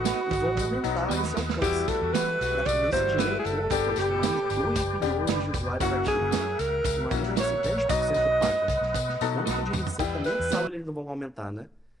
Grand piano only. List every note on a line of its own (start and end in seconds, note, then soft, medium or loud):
0.84 1.25 F#3 medium
0.84 1.25 B3 medium
0.84 1.25 D#4 medium
0.84 1.25 F#4 medium
1.62 2.17 G3 medium
1.62 2.18 B3 medium
1.62 2.18 E4 medium
1.62 2.18 F#4 medium
2.93 2.99 F#3 medium
2.93 3.34 B3 medium
2.93 3.35 E4 medium
2.93 3.35 F#4 medium
2.99 3.38 G3 medium
3.71 4.27 G3 medium
3.71 4.27 B3 medium
3.71 4.27 D4 medium
3.71 4.27 G4 medium
5.02 5.43 G3 medium
5.02 5.43 B3 medium
5.02 5.44 D4 medium
5.02 5.44 G4 medium
5.80 6.36 A#3 medium
5.80 6.36 C#4 medium
5.80 6.36 E4 medium
5.80 6.36 F#4 medium
7.11 7.53 A#3 medium
7.11 7.53 C#4 medium
7.11 7.53 E4 medium
7.11 7.53 F#4 medium
7.88 8.44 F#3 medium
7.88 8.45 B3 medium
7.88 8.45 D#4 medium
7.88 8.45 F#4 medium
9.21 9.63 F#3 medium
9.21 9.63 B3 medium
9.21 9.63 D#4 medium
9.21 9.63 A4 loud
9.99 10.55 G3 medium
9.99 10.55 B3 medium
9.99 10.55 E4 medium
9.99 10.55 G4 medium